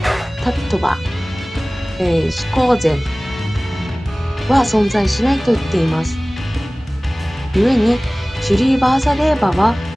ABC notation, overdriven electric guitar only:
X:1
M:4/4
L:1/8
Q:"Swing" 1/4=120
K:Emix
V:1 name="Overdriven electric guitar"
z [A,,=G,CE] z2 [A,,G,CE] z [A,,G,CE] z | z [E,B,DG] z2 [B,,F,A,^D] z [B,,F,A,D] z | z [E,B,DG] z2 [E,B,DG] z [E,B,DG] z | z [E,B,DG] z2 [E,B,DG] z [E,B,DG] z |
z [E,B,DG] z2 [E,B,DG] z [E,B,DG] z |]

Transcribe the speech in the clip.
タットバ、えー、思考前は存在しないと言っています。故に、シュリーバーサデーバは